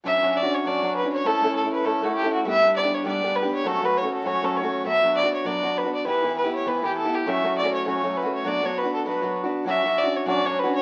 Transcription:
X:1
M:4/4
L:1/16
Q:"Swing" 1/4=200
K:D
V:1 name="Fiddle"
e3- e/2 e/2 d2 c2 d4 B2 c2 | A4 A2 B2 A2 F2 G2 F2 | e4 d2 c2 d4 B2 c2 | A2 B2 c2 A2 c2 A2 c4 |
e4 d2 c2 d4 B2 d2 | B4 B2 c2 B2 G2 A2 G2 | e4 d2 c2 c4 B2 c2 | d2 c2 B2 A2 B6 z2 |
e4 d2 c2 d2 c2 B2 c2 |]
V:2 name="Steel-string acoustic guitar"
[F,CDF]2 [F,CDF]3 [CDF]3 [F,CDF]2 [F,CDF]3 [CDF]3 | [A,CEA]2 [A,CEA]3 [A,CEA]3 [A,CEA]2 [A,CEA]3 [A,CEA]3 | [G,B,DG]2 [G,B,DG]3 [G,B,DG]3 [G,B,DG]2 [G,B,DG]3 [G,B,DG]3 | [F,A,CF]2 [F,A,CF]3 [F,A,CF]3 [F,A,CF]2 [F,A,CF]3 [F,A,CF]3 |
[F,B,DF]2 [F,B,DF]3 [B,DF]3 [F,B,DF]2 [F,B,DF]3 [B,DF]3 | [E,B,EG]2 [E,B,EG]3 [B,EG]3 [E,B,EG]2 [E,B,EG]3 [B,EG]3 | [F,A,CF]2 [F,A,CF]3 [F,A,CF]3 [F,A,CF]2 [F,A,CF]3 [F,A,CF]3 | [F,B,DF]2 [F,B,DF]3 [B,DF]3 [F,B,DF]2 [F,B,DF]3 [B,DF]3 |
[F,CDF]2 [F,CDF]3 [CDF]3 [F,CDF]2 [F,CDF]3 [CDF]3 |]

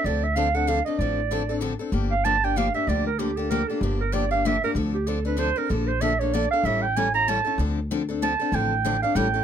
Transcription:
X:1
M:3/4
L:1/8
Q:"Swing" 1/4=191
K:Dm
V:1 name="Clarinet"
d e f ^f =f _e | d4 z2 | z f a g f e | d B G A B A |
G B d f e B | z G A =B c _B | A c e ^c d f | e g ^g b a2 |
z4 a2 | g3 f g2 |]
V:2 name="Steel-string acoustic guitar"
[D,F,CDA] z [D,F,CDA] [CDA] [D,F,CDA] [CDA] | [D,F,CDA] z [D,F,CDA] [CDA] [D,F,CDA] [CDA] | [D,F,B,DG] z [D,F,B,DG] [B,DG] [D,F,B,DG] [B,DG] | [D,F,B,DG] z [D,F,B,DG] [B,DG] [D,F,B,DG] [B,DG] |
[D,F,B,DG] z [D,F,B,DG] [B,DG] [D,F,B,DG] [B,DG] | [D,F,CDA] z [D,F,CDA] [CDA] [D,F,CDA] [CDA] | [D,F,B,DA] z [D,F,B,DA] [B,DA] [D,F,B,DA] [B,DA] | [E,G,^CEA] z [E,G,CEA] [CEA] [E,G,CEA] [CEA] |
[D,F,CDA] z [D,F,CDA] [CDA] [D,F,CDA] [CDA] | [D,F,CDA] z [D,F,CDA] [CDA] [E,G,^CEA] [CEA] |]
V:3 name="Upright bass" clef=bass
D,,6 | A,,,6 | G,,,6 | D,,6 |
G,,,6 | D,,6 | B,,,6 | A,,,6 |
D,,6 | A,,,4 A,,,2 |]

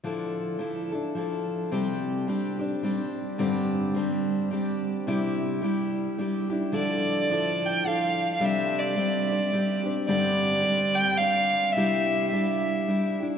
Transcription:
X:1
M:3/4
L:1/16
Q:"Swing" 1/4=108
K:Dm
V:1 name="Fiddle"
z12 | z12 | z12 | z12 |
d6 g2 f3 f | e2 d8 z2 | d6 g2 f4 | e4 e6 z2 |]
V:2 name="Steel-string acoustic guitar"
[D,F,DEA]4 [F,DEA]2 [DEA]2 [F,DEA]4 | [C,G,CDG]4 [G,CDG]2 [CDG]2 [G,CDG]4 | [G,,D,G,CDG]4 [G,CDG]4 [G,CDG]4 | [C,G,DEG]4 [G,DEG]4 [G,DEG]2 [DEG]2 |
[D,F,DEA]4 [F,DEA]4 [F,DA]4 | [C,G,CDG]4 [G,CDG]2 [CDG]2 [G,CDG]2 [CDG]2 | [G,,D,G,CDG]4 [G,CDG]4 [G,CDG]4 | [C,G,DEG]4 [G,DEG]4 [G,DEG]2 [DEG]2 |]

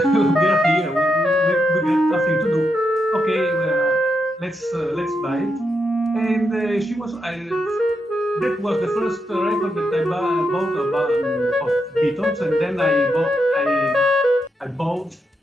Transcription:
X:1
M:12/8
L:1/16
Q:3/8=67
K:Bbm
V:1 name="Clarinet"
D2 e2 f2 e2 d2 c2 E2 c2 B2 =A4 c2 | c4 z2 B2 F2 D2 B,8- B,2 z2 | [K:Dbmix] G A B2 A2 G2 B A G2 F2 G A B G F2 G2 A c | B d c d c2 B2 d c B2 d2 c d c d e2 d2 c2 |]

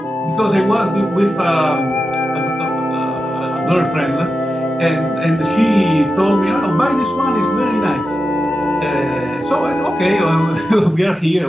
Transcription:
X:1
M:12/8
L:1/8
Q:3/8=45
K:Am
V:1 name="Flute"
a2 z g3 a2 f e3 | a2 b c'2 b a2 z ^g2 b |]
V:2 name="Oboe"
z A3 A3 A3 A2 | A A3 A2 B B2 B B2 |]
V:3 name="Clarinet"
z C3 C3 C3 C2 | D D3 D2 D D2 D D2 |]
V:4 name="French horn" clef=bass
z E,3 E,3 E,3 E,2 | F, F,3 F,2 F, F,2 E, E,2 |]
V:5 name="Bassoon" clef=bass
C,3 C,3 C,3 C,3 | F,,3 F,,3 D,,3 E,,3 |]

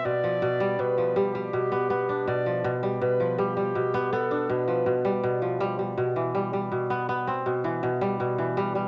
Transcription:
X:1
M:4/4
L:1/16
Q:1/4=81
K:C
V:1 name="Clarinet"
d4 B2 G6 d2 z2 | B2 G4 A2 B4 z4 | z16 |]
V:2 name="Kora" clef=bass
B,, F, B,, G, B,, F, G, G, B,, B, B, D B,, F, B,, G, | B,, F, G, G, B,, B, B, D B,, F, B,, G, B,, F, G, G, | B,, E, G, G, B,, B, B, C B,, E, B,, G, B,, E, G, G, |]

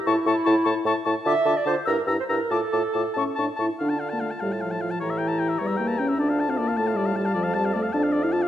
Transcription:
X:1
M:6/8
L:1/16
Q:3/8=101
K:Dm
V:1 name="Flute"
^c'2 c'2 c'2 c'2 c'2 c'2 | d'2 d'2 d'2 e'2 e'2 e'2 | d'2 d'2 d'2 ^c'2 c'2 c'2 | a12 |
b12 | a12- | a12 |]
V:2 name="Oboe"
a2 a2 a2 a2 a2 a2 | a2 a2 a2 b2 b2 b2 | a2 a2 a2 a2 a2 a2 | f a f a f a f a f a f a |
^c e g a g e c e g a g e | d f a f d f a f d f a f | d f a f d f a f d f a f |]
V:3 name="Clarinet"
E8- E2 z2 | e3 d c2 B3 c B2 | A8- A2 z2 | F12 |
G12 | F12 | A12 |]
V:4 name="French horn"
E2 E2 E2 E2 E2 E2 | F2 F2 F2 E2 E2 E2 | F2 F2 F2 ^C2 D2 E2 | D3 B, A,2 G,2 F,2 F,2 |
E,6 G,2 B,2 ^C2 | D3 C B,2 A,2 G,2 G,2 | F,2 G,2 A,2 D3 E F2 |]
V:5 name="Bassoon" clef=bass
A,,2 A,,2 A,,2 A,,2 A,,2 A,,2 | D,2 D,2 D,2 G,,2 G,,2 G,,2 | A,,2 A,,2 A,,2 A,,2 A,,2 A,,2 | D,6 A,,6 |
A,,6 E,,6 | D,,6 A,,6 | F,,6 F,,6 |]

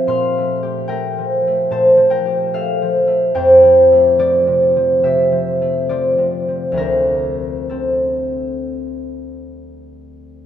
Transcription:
X:1
M:4/4
L:1/8
Q:1/4=71
K:Gm
V:1 name="Harp"
[GABdfbc']2 [Bg]2 [ca] [Bg] [Af]2 | [cg]2 [Fd]2 [G=e]2 [Fd]2 | [DB]2 [CA]6 |]
V:2 name="Harp" clef=bass
(3[B,,F,B,C] A, G (3A, F, A, (3B,, F, G (3A, F, A, | (3F,, F, A, (3F, C, F, (3C, F, A, (3F, C, F, | [D,,F,A,C]8 |]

